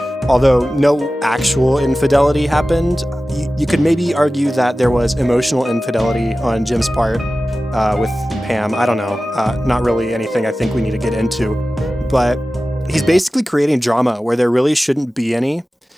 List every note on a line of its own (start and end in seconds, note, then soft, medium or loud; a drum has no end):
0.00 0.18 G2 medium
0.00 2.48 G3 medium
0.00 2.48 C4 medium
0.00 0.13 D#4 soft
0.00 2.49 D#4 medium
0.00 0.13 G4 soft
0.00 0.13 C5 soft
0.00 2.49 C5 medium
0.00 0.14 D#5 medium
0.00 0.64 D#5 medium
0.22 0.58 C2 medium
0.22 0.52 D#4 soft
0.22 0.52 G4 soft
0.22 0.52 C5 soft
0.22 0.53 D#5 medium
0.22 kick medium
0.22 closed hi-hat medium
0.61 0.90 D#4 soft
0.61 0.90 G4 soft
0.61 0.90 C5 soft
0.61 0.72 C5 medium
0.61 0.90 F5 medium
0.61 closed hi-hat soft
0.99 1.28 D#4 soft
0.99 1.28 G4 soft
0.99 1.73 A#4 medium
0.99 1.29 C5 soft
0.99 1.29 D#5 medium
0.99 closed hi-hat medium
1.37 2.11 C2 medium
1.37 1.66 D#4 soft
1.37 1.67 G4 soft
1.37 1.67 C5 soft
1.37 1.67 D#5 medium
1.37 snare medium
1.37 closed hi-hat medium
1.76 2.05 D#4 soft
1.76 2.05 G4 soft
1.76 2.16 A#4 medium
1.76 2.06 C5 soft
1.76 2.06 D#5 medium
1.76 closed hi-hat medium
2.14 2.50 C2 medium
2.14 2.43 D#4 medium
2.14 2.44 G4 soft
2.14 2.44 C5 soft
2.14 2.27 C5 medium
2.14 2.44 F5 medium
2.14 closed hi-hat medium
2.51 3.26 C2 medium
2.51 7.10 G3 medium
2.51 7.10 C4 medium
2.51 7.10 D#4 medium
2.51 2.82 D#4 medium
2.51 2.82 G4 soft
2.51 2.82 C5 medium
2.51 2.82 D#5 medium
2.51 kick medium
2.51 closed hi-hat medium
2.55 4.04 C5 medium
2.91 3.20 D#4 soft
2.91 3.20 G4 soft
2.91 3.21 C5 soft
2.91 3.21 D#5 soft
2.91 closed hi-hat medium
3.29 3.65 C2 medium
3.29 3.58 D#4 soft
3.29 3.59 G4 soft
3.29 3.59 C5 soft
3.29 3.59 D#5 medium
3.29 closed hi-hat soft
3.67 4.80 G2 medium
3.67 3.97 D#4 medium
3.67 3.97 G4 soft
3.67 3.97 C5 soft
3.67 3.97 D5 medium
3.67 snare loud
3.67 closed hi-hat medium
4.05 4.35 D#4 medium
4.05 4.35 G4 medium
4.05 4.36 C5 medium
4.05 4.36 D5 medium
4.05 closed hi-hat medium
4.44 4.74 D#4 medium
4.44 4.74 G4 soft
4.44 4.74 C5 medium
4.44 4.75 D#5 medium
4.44 snare soft
4.44 closed hi-hat medium
4.83 5.19 C2 medium
4.83 5.13 D#4 medium
4.83 5.13 G4 medium
4.83 5.13 C5 medium
4.83 5.13 D#5 medium
4.83 kick medium
4.83 closed hi-hat medium
5.22 5.51 D#4 medium
5.22 5.51 G4 medium
5.22 5.52 C5 medium
5.22 5.52 D#5 medium
5.22 closed hi-hat soft
5.60 5.90 D#4 soft
5.60 5.90 G4 soft
5.60 5.90 C5 soft
5.60 5.91 D#5 medium
5.60 closed hi-hat medium
5.65 6.03 D#5 medium
5.98 6.72 C2 medium
5.98 6.28 D#4 medium
5.98 6.29 G4 soft
5.98 6.29 C5 soft
5.98 6.29 F5 medium
5.98 snare medium
5.98 closed hi-hat medium
6.04 6.75 F5 medium
6.37 6.67 D#4 medium
6.37 6.67 G4 soft
6.37 6.67 C5 soft
6.37 6.68 D5 medium
6.37 closed hi-hat medium
6.76 7.12 C2 medium
6.76 7.05 D#4 soft
6.76 7.05 G4 soft
6.76 7.06 C5 soft
6.76 7.06 D#5 medium
6.76 kick medium
6.76 snare soft
6.76 closed hi-hat soft
6.81 6.91 D#5 medium
7.14 7.88 C2 medium
7.14 11.74 G3 medium
7.14 11.73 C4 medium
7.14 11.73 D#4 medium
7.14 7.44 D#4 medium
7.14 7.44 G4 medium
7.14 11.74 C5 medium
7.14 7.44 C5 medium
7.14 7.44 D#5 medium
7.14 kick medium
7.14 closed hi-hat medium
7.20 7.96 D#5 medium
7.52 7.82 D#4 soft
7.52 7.82 G4 soft
7.52 7.83 C5 soft
7.52 7.83 D#5 medium
7.52 closed hi-hat medium
7.91 8.27 C2 medium
7.91 8.20 D#4 soft
7.91 8.21 G4 soft
7.91 8.21 C5 soft
7.91 8.21 D5 medium
7.91 closed hi-hat soft
7.96 8.72 G5 loud
8.30 9.42 G2 medium
8.30 8.59 D#4 soft
8.30 8.59 G4 soft
8.30 8.59 C5 soft
8.30 8.60 D#5 medium
8.30 snare loud
8.30 closed hi-hat medium
8.69 8.98 D#4 soft
8.69 8.98 G4 soft
8.69 8.99 C5 soft
8.69 8.99 D#5 medium
8.69 closed hi-hat medium
8.73 9.10 D#5 medium
9.07 9.36 D#4 medium
9.07 9.37 G4 soft
9.07 9.37 C5 soft
9.07 9.37 D#5 medium
9.07 snare soft
9.07 closed hi-hat medium
9.11 9.89 D#5 medium
9.46 9.82 C2 medium
9.46 9.75 D#4 medium
9.46 9.75 G4 soft
9.46 9.75 C5 soft
9.46 9.76 D#5 medium
9.46 kick medium
9.46 closed hi-hat medium
9.84 10.13 D#4 medium
9.84 10.13 G4 soft
9.84 10.14 C5 soft
9.84 10.14 D#5 medium
9.84 closed hi-hat medium
9.89 10.26 C5 medium
10.22 10.51 D#4 soft
10.22 10.52 G4 soft
10.22 10.52 C5 soft
10.22 10.52 D#5 medium
10.22 closed hi-hat medium
10.26 11.03 A#4 medium
10.61 11.35 C2 medium
10.61 10.90 D#4 soft
10.61 10.91 G4 soft
10.61 10.91 C5 soft
10.61 10.91 D#5 medium
10.61 snare medium
10.61 closed hi-hat medium
11.00 11.29 D#4 soft
11.00 11.29 G4 soft
11.00 11.42 A#4 medium
11.00 11.30 C5 soft
11.00 11.30 D5 medium
11.00 closed hi-hat medium
11.38 11.74 C2 medium
11.38 11.68 D#4 medium
11.38 11.68 G4 soft
11.38 11.68 C5 soft
11.38 11.80 C5 medium
11.38 11.69 D#5 medium
11.38 closed hi-hat medium
11.76 12.51 C2 medium
11.76 13.19 G3 medium
11.76 13.19 C4 medium
11.76 13.19 D#4 medium
11.76 12.06 D#4 medium
11.76 12.06 G4 medium
11.76 13.19 C5 medium
11.76 12.06 C5 soft
11.76 12.07 D#5 medium
11.76 kick medium
11.76 closed hi-hat medium
11.81 12.80 C5 medium
12.16 12.45 D#4 soft
12.16 12.45 G4 soft
12.16 12.46 C5 soft
12.16 12.46 D5 medium
12.16 closed hi-hat medium
12.54 12.90 C2 medium
12.54 12.83 D#4 soft
12.54 12.84 G4 soft
12.54 12.84 C5 soft
12.54 12.84 D#5 medium
12.54 closed hi-hat soft
12.80 13.19 A#4 medium
12.93 13.19 G2 medium
12.93 13.19 D#4 medium
12.93 13.19 G4 soft
12.93 13.19 C5 soft
12.93 13.10 D#5 medium
12.93 13.19 D#5 medium
12.93 snare loud
12.93 closed hi-hat medium
13.11 13.19 F5 medium